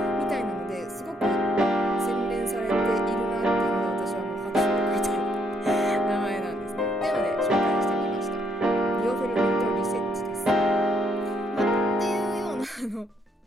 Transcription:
0.00 1.21 G#3 loud
0.00 1.21 C4 medium
0.00 1.22 D#4 medium
0.00 1.23 F4 medium
0.00 1.24 G4 loud
1.21 1.53 G#3 medium
1.21 1.53 C4 medium
1.21 1.54 D#4 medium
1.21 1.54 F4 medium
1.21 1.55 G4 medium
1.58 2.52 G3 loud
1.58 2.53 A#3 medium
1.58 2.53 D4 medium
1.58 2.53 F4 medium
1.58 2.54 G4 loud
2.69 3.33 G3 medium
2.69 3.33 A#3 medium
2.69 3.34 D4 medium
2.69 3.34 F4 medium
2.69 2.79 A4 medium
2.78 3.38 A#4 medium
3.43 4.38 G3 medium
3.43 4.38 A#3 medium
3.43 4.39 D4 medium
3.43 4.39 F4 medium
3.43 4.39 A#4 medium
4.55 5.49 G#3 loud
4.55 5.49 C4 medium
4.55 5.50 D#4 medium
4.55 5.50 F4 medium
4.55 5.51 G4 loud
5.66 6.89 G#3 medium
5.66 6.89 C4 medium
5.66 6.77 D#4 medium
5.66 6.78 F4 medium
5.66 6.79 G4 medium
6.78 7.00 D#4 soft
6.78 7.00 C5 medium
7.01 7.15 G4 medium
7.01 7.14 D#5 medium
7.15 7.37 F4 medium
7.15 7.36 D5 medium
7.38 7.73 D#4 soft
7.38 7.73 C5 medium
7.50 8.45 G3 loud
7.50 8.45 A#3 medium
7.50 8.46 D4 medium
7.50 8.46 F4 medium
7.50 8.46 G4 loud
8.61 9.25 G3 medium
8.61 9.26 A#3 medium
8.61 9.26 D4 medium
8.61 9.26 F4 medium
8.61 9.27 A#4 medium
9.36 10.30 G3 medium
9.36 10.31 A#3 medium
9.36 10.31 D4 medium
9.36 10.31 F4 medium
9.36 10.32 A#4 medium
10.46 11.41 G#3 loud
10.46 11.41 C4 medium
10.46 11.42 D#4 loud
10.46 11.42 F4 medium
10.46 11.43 G4 loud
11.57 12.64 G#3 medium
11.57 12.64 C4 medium
11.57 12.64 D#4 medium
11.57 12.64 F4 medium
11.57 11.68 G#4 medium
11.67 12.64 A#4 medium

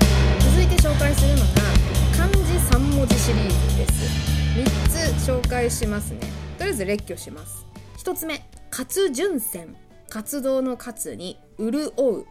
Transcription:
0.01 0.31 C2 medium
0.01 snare loud
0.01 closed hi-hat loud
0.39 0.69 C2 medium
0.39 closed hi-hat medium
0.78 1.08 C2 loud
0.78 kick loud
0.78 closed hi-hat loud
0.99 closed hi-hat medium
1.18 1.47 C2 loud
1.18 closed hi-hat medium
1.37 closed hi-hat medium
1.55 1.85 C2 medium
1.55 snare loud
1.55 closed hi-hat loud
1.75 kick medium
1.75 snare soft
1.75 closed hi-hat medium
1.95 2.25 C2 medium
1.95 closed hi-hat medium
2.14 closed hi-hat medium
2.33 2.63 C2 loud
2.33 kick loud
2.33 closed hi-hat loud
2.72 3.02 C2 loud
2.72 kick medium
2.72 closed hi-hat medium
2.92 closed hi-hat soft
3.10 3.41 C2 loud
3.10 snare loud
3.10 closed hi-hat loud
3.50 3.80 C2 loud
3.50 closed hi-hat medium
3.69 closed hi-hat soft
3.88 4.19 D2 loud
3.88 kick loud
3.88 crash loud
4.08 closed hi-hat medium
4.27 4.57 D2 loud
4.27 closed hi-hat medium
4.66 4.96 D2 medium
4.66 snare loud
4.66 closed hi-hat loud
4.85 kick loud
4.85 closed hi-hat medium
5.05 5.35 D2 loud
5.05 closed hi-hat medium
5.44 5.74 D2 loud
5.44 kick loud
5.44 closed hi-hat loud
5.83 6.12 D2 medium
5.83 kick medium
5.83 closed hi-hat medium
6.22 6.51 D2 loud
6.22 snare loud
6.22 closed hi-hat loud
6.60 6.90 D2 loud
6.60 closed hi-hat medium
6.98 7.28 G1 loud
6.98 kick loud
6.98 closed hi-hat loud
7.19 closed hi-hat medium
7.37 7.67 G1 loud
7.37 closed hi-hat medium
7.57 closed hi-hat medium
7.76 8.06 G1 medium
7.76 snare loud
7.76 closed hi-hat loud
7.95 kick medium
7.95 closed hi-hat medium
8.13 8.44 G1 loud
8.13 closed hi-hat medium
8.34 closed hi-hat medium
8.53 8.83 G1 loud
8.53 kick loud
8.53 closed hi-hat loud
8.92 9.22 G1 medium
8.92 kick medium
8.92 closed hi-hat medium
9.11 closed hi-hat medium
9.30 9.60 G1 medium
9.30 snare loud
9.30 closed hi-hat loud
9.69 9.99 G1 medium
9.69 closed hi-hat medium
9.88 closed hi-hat medium

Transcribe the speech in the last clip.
続いて紹介するのが 漢字3文字シリーズです。3つ紹介しますね。とりあえず列挙します。1つ目活順線。活動の活に潤う。